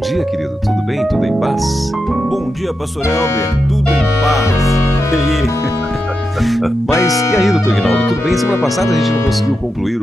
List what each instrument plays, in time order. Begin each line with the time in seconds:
0.00 upright piano C5, muted upright bass stroke
0.14 upright bass F#2
0.19 upright piano C#5
0.62 upright bass G#2
0.67 upright piano F#5
0.97 upright piano D#5
1.10 upright bass A#2, upright piano E3 G#3 C#4
1.15 upright piano E5
1.43 upright piano G#5, muted upright bass stroke
1.57 upright bass C#2
1.62 upright piano A#5
1.91 upright piano C6, muted upright bass stroke
2.06 upright bass D#2, upright piano G3 B3 C#4
2.11 upright piano C#6
2.40 muted upright bass stroke
2.55 upright bass E2
3.01 upright bass D#2, saxophone section F5
3.05 saxophone section D#4 A#4 C#5 F#5
3.51 upright bass C#2
3.86 saxophone section C#4 F#4 A#4 F5
3.99 upright bass G#1, saxophone section C#4 F#4 A#4 D#5
4.46 upright bass F#1, saxophone section A#3 D#4 F#4 C#5
4.94 upright bass C#2, saxophone section D#4 E4 B4
4.98 saxophone section G#3
5.42 upright bass D#2, saxophone section B3 D#4 E4 G#4
5.91 upright bass F#2
6.40 upright bass A#2
6.88 upright bass B2, saxophone section D#4 A#4 B4 F#5
7.35 upright bass G#2
7.62 saxophone section D#5
7.71 saxophone section C#4 F#4 A#4 F5
7.83 upright bass A#2, saxophone section B3 F#4 A#4 D#5
8.08 saxophone section A#4
8.17 saxophone section F#3 D#4 A#4 B4, muted upright bass stroke
8.30 upright bass B2
8.66 saxophone section A#3 E4 G#4 C#5
8.79 upright bass A#2
9.26 upright bass G#2
9.60 muted upright bass stroke
9.75 upright bass D#2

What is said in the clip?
dia, querido. Tudo bem? Tudo em paz? Bom dia, pastor Elber. Tudo em paz. E? Mas e aí, doutor Ignaldo, tudo bem? Semana passada a gente não conseguiu concluir